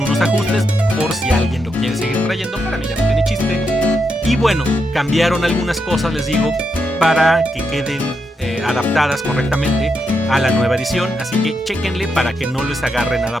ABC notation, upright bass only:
X:1
M:4/4
L:1/8
Q:"Swing" 1/4=144
K:A
V:1 name="Upright bass" clef=bass
A,,2 G,,2 F,,2 E,,2 | A,,,4 A,,,2 G,,,2 | F,,,4 C,,4 | B,,,4 F,,,4 |
E,,4 B,,,4 | F,,4 C,,4 | F,,4 B,,4 | E,,4 B,,,4 |]